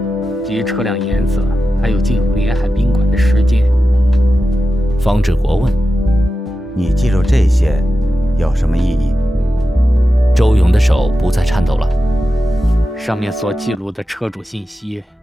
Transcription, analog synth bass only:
1.11 2.31 E1 medium
2.35 2.72 E1 medium
2.76 3.13 G1 medium
3.17 4.37 B1 medium
4.40 5.60 E1 medium
5.64 6.01 E1 medium
6.05 6.26 A1 medium
6.87 7.24 G1 medium
7.28 7.65 B1 loud
7.69 8.89 E1 medium
8.92 9.29 E1 medium
9.34 9.71 E1 medium
9.75 10.95 B1 medium
10.98 12.18 E1 medium
12.21 12.58 E1 medium
12.62 12.83 A1 medium

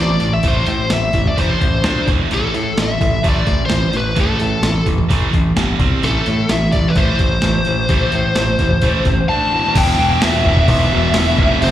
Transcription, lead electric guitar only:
0.00 0.34 D5 loud
0.33 0.45 E5 medium
0.48 0.90 C5 medium
0.93 1.28 E5 loud
1.27 1.39 D5 medium
1.39 2.08 C5 medium
2.34 2.81 A4 medium
2.82 3.28 E5 loud
3.29 3.62 D5 medium
3.66 3.97 C5 medium
3.97 4.20 B4 medium
4.21 4.85 A4 medium
6.04 6.52 A4 medium
6.51 6.72 E5 loud
6.72 6.90 D5 medium
6.88 6.96 B4 medium
6.98 9.26 C5 medium
9.29 9.77 A5 loud
9.78 10.20 G5 loud
10.24 10.69 E5 loud
10.70 11.58 E5 medium
11.64 11.71 C5 medium

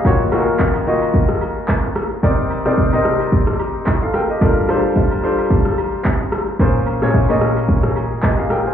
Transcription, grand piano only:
0.00 0.19 G#4 medium
0.00 0.19 F5 medium
0.05 0.27 D#3 medium
0.05 0.28 A#3 medium
0.05 0.28 F4 medium
0.05 0.28 F#4 medium
0.05 0.28 C#5 medium
0.32 0.77 D#3 medium
0.32 0.77 A#3 medium
0.32 0.77 F4 medium
0.32 0.77 F#4 medium
0.32 0.40 G#4 medium
0.40 0.81 A#4 medium
0.87 1.75 D#3 medium
0.87 1.75 A#3 medium
0.87 1.75 F4 medium
0.87 1.75 F#4 medium
0.87 1.75 D#5 medium
2.23 2.56 C3 medium
2.23 2.56 C4 medium
2.23 2.57 D#4 medium
2.23 2.57 A#4 medium
2.23 2.57 D5 medium
2.65 2.87 C3 medium
2.65 2.87 C4 medium
2.65 2.87 D#4 medium
2.65 2.87 A#4 medium
2.65 2.87 D5 medium
2.93 3.79 C3 medium
2.93 3.80 C4 medium
2.93 3.80 D#4 medium
2.93 3.80 A#4 medium
2.93 3.80 D#5 loud
4.02 4.14 A4 medium
4.02 4.14 F5 medium
4.15 4.29 A#4 medium
4.15 4.29 G5 medium
4.30 4.56 G4 medium
4.30 4.55 D#5 medium
4.41 4.64 G3 medium
4.41 4.64 D4 medium
4.41 4.64 F4 medium
4.41 4.64 A4 medium
4.41 4.64 A#4 medium
4.69 5.13 G3 medium
4.69 5.13 D4 medium
4.69 5.14 F4 medium
4.69 5.14 A4 medium
4.69 5.14 C5 loud
5.23 6.11 G3 medium
5.23 6.11 D4 medium
5.23 6.11 F4 medium
5.23 6.11 A4 medium
5.23 6.11 C5 medium
6.60 6.93 A#2 medium
6.60 6.93 A#3 medium
6.60 6.93 C#4 medium
6.60 6.93 G#4 medium
6.60 6.93 C5 medium
7.02 7.23 A#2 medium
7.02 7.23 A#3 medium
7.02 7.23 C#4 medium
7.02 7.23 G#4 medium
7.02 7.24 C#5 medium
7.29 8.16 A#2 medium
7.29 8.16 A#3 medium
7.29 8.16 C#4 medium
7.29 7.96 G#4 medium
7.29 7.97 D#5 loud
8.24 8.38 G4 medium
8.24 8.38 D#5 medium
8.39 8.50 G#4 medium
8.39 8.50 F5 medium
8.51 8.65 A#4 medium
8.51 8.65 G5 medium
8.66 8.73 C5 medium
8.66 8.73 G#5 medium

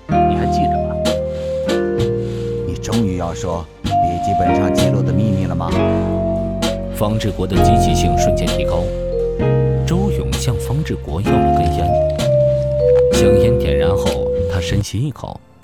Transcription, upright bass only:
0.11 1.94 D#2 medium
1.98 3.49 A#1 medium
3.52 muted upright bass stroke soft
3.84 4.74 G1 medium
4.77 5.67 F1 medium
5.70 7.51 F#1 medium
7.55 9.36 F1 medium
9.39 11.20 C2 medium
11.24 12.14 D2 medium
12.19 13.08 C2 medium
13.12 14.33 C#2 medium
14.38 14.66 F2 soft
14.69 14.81 B1 medium

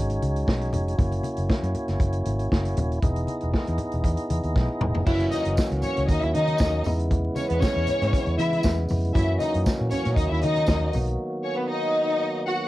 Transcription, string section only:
5.06 5.18 E4 medium
5.06 5.17 E5 medium
5.31 5.42 D#4 medium
5.31 5.43 D#5 medium
5.83 6.04 C#4 medium
5.83 6.03 C#5 medium
6.08 6.20 D#4 medium
6.08 6.19 D#5 medium
6.22 6.32 E4 medium
6.22 6.32 E5 medium
6.33 6.82 D#4 loud
6.33 6.82 D#5 loud
7.36 7.47 C#4 medium
7.36 7.47 C#5 medium
7.49 7.59 B3 medium
7.49 7.59 B4 loud
7.60 8.34 C#4 medium
7.60 8.34 C#5 loud
8.38 8.59 E4 medium
8.38 8.59 E5 medium
9.14 9.26 E4 medium
9.14 9.26 E5 loud
9.39 9.51 D#4 medium
9.39 9.51 D#5 medium
9.91 10.12 C#4 medium
9.91 10.12 C#5 medium
10.15 10.27 D#4 medium
10.15 10.27 D#5 medium
10.31 10.41 E4 medium
10.31 10.40 E5 medium
10.42 10.91 D#4 loud
10.42 10.91 D#5 loud
11.44 11.55 C#4 medium
11.44 11.55 C#5 medium
11.57 11.67 B3 loud
11.57 11.68 B4 loud
11.70 12.43 D#4 loud
11.70 12.43 D#5 loud
12.47 12.67 F#4 medium
12.47 12.67 F#5 medium

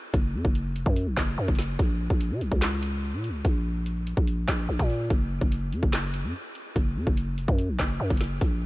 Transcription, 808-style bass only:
0.14 0.36 F#1 loud
0.34 0.44 F#2 loud
0.45 0.77 F#1 loud
0.76 0.86 F1 loud
0.86 1.08 F#2 loud
1.07 1.17 A#1 loud
1.17 1.37 F#1 loud
1.38 1.48 F#2 loud
1.48 1.78 F#1 loud
1.79 2.09 A#1 loud
2.10 2.32 A#1 loud
2.31 2.43 C#3 loud
2.41 2.51 A#1 loud
2.52 3.15 C#2 loud
3.14 3.31 A#2 loud
3.29 3.44 C#2 loud
3.45 4.14 A#1 loud
4.17 4.47 A#1 loud
4.48 4.68 A#1 loud
4.69 4.79 A#1 loud
4.79 5.09 A#2 loud
5.10 5.40 F#1 loud
5.41 5.74 F#1 loud
5.72 5.82 F#2 loud
5.83 6.25 F#1 loud
6.24 6.34 F#2 loud
6.76 6.98 F#1 loud
6.96 7.06 F#2 loud
7.07 7.39 F#1 loud
7.38 7.48 F1 loud
7.48 7.70 F#2 loud
7.69 7.79 A#1 loud
7.79 7.99 F#1 loud
8.00 8.10 F#2 loud
8.10 8.40 F#1 loud
8.41 8.65 A#1 loud

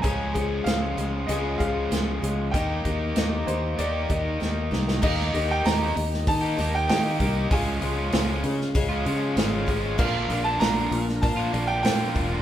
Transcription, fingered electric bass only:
0.04 0.59 C#2 medium
0.66 0.94 C#2 medium
0.98 1.26 C#2 medium
1.29 1.57 C#2 medium
1.60 1.88 C#2 medium
1.92 2.19 C#2 medium
2.23 2.51 C#2 medium
2.54 2.82 D#2 medium
2.85 3.13 D#2 medium
3.17 3.44 D#2 medium
3.48 3.75 D#2 medium
3.79 4.06 D#2 medium
4.10 4.37 D#2 medium
4.42 4.69 D#2 medium
4.72 4.99 C2 loud
5.03 5.33 D#2 loud
5.35 5.64 D#2 medium
5.65 5.95 D#2 medium
5.96 6.26 D#2 medium
6.27 6.57 D#3 medium
6.58 6.88 D#2 medium
6.90 7.19 D#3 medium
7.20 7.50 C2 loud
7.51 7.81 C#2 medium
7.82 8.12 C#2 medium
8.14 8.43 C#2 medium
8.44 8.74 C#3 medium
8.75 9.05 C#2 medium
9.06 9.36 C#3 medium
9.36 9.96 G#1 medium
9.99 10.29 A#1 loud
10.30 10.60 A#1 medium
10.61 10.91 A#1 medium
10.91 11.21 A#1 medium
11.23 11.53 A#2 loud
11.54 11.83 A#1 loud
11.84 12.14 A#2 medium
12.16 12.42 E1 loud

